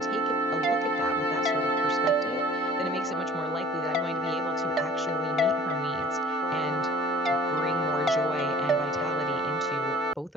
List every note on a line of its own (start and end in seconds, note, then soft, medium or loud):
0.00 3.08 F3 medium
0.00 9.69 C4 medium
0.00 3.08 D4 medium
0.00 3.08 A4 medium
0.63 1.42 F5 medium
1.45 2.04 E5 loud
2.07 3.07 D5 medium
3.11 6.25 E3 medium
3.11 10.13 D4 medium
3.11 10.13 A4 medium
3.95 4.73 E5 medium
4.77 5.35 D5 medium
5.38 5.97 E5 medium
6.42 9.70 F3 medium
7.25 8.04 F5 medium
8.07 8.66 E5 loud
8.69 9.69 D5 medium
9.73 10.13 E3 medium
9.73 10.13 C4 medium